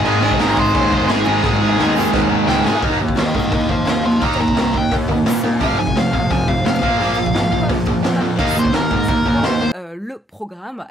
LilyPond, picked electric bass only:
\new Staff \with { instrumentName = "Picked electric bass" } { \clef bass \time 4/4 \key aes \major \tempo 4 = 173 aes,,8 aes,,8 aes,,8 aes,,8 ees,8 ees,8 aes,,8 aes,,8 | aes,,8 aes,,8 ees,4 ees,8 ees,8 des,8 aes,8 | \key ees \mixolydian ees,8 ees,8 ees,8 aes,8 ees,8 ees,8 ees,4 | ees,4 c,8 ees,8 ees,8 ees,8 bes,8 bes,8 |
f,,8 f,,8 f,,8 bes,,8 f,,8 f,,8 f,,8 bes,,8 | bes,,4 aes,,8 bes,,8 bes,,8 bes,,8 f,8 f,8 | ees,8 ees,8 ees,8 aes,8 ees,8 ees,8 ees,4 | }